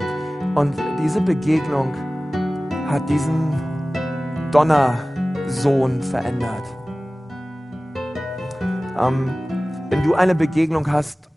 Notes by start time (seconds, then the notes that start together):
0.00 D3 F#4 B4
0.40 F#3
0.78 B3 F#4 A4
1.18 F#3
1.56 D3 F#4 B4
1.96 B3
2.33 F#3 D4 F#4
2.71 B3 C4 E4
3.10 C3 E4 G4
3.52 E3
3.95 B3 C5 E5
4.36 E3
4.74 C#3 B4 D#5
5.16 F#3
5.35 A#4 C#5
5.56 C#4 F#4 A#4
6.00 F#3
6.21 A#4 C#5
6.40 B2 G4 B4
6.87 G3
7.30 B3
7.72 G3
7.95 A4 C5
8.15 B2 B4 D#5
8.38 A4 C5
8.60 F#3 G4 B4
8.82 F#4 A4
9.04 B3 E4 G4
9.26 D#4 F#4
9.49 F#3 C4 E4
9.91 E3 E4 G4
10.38 G3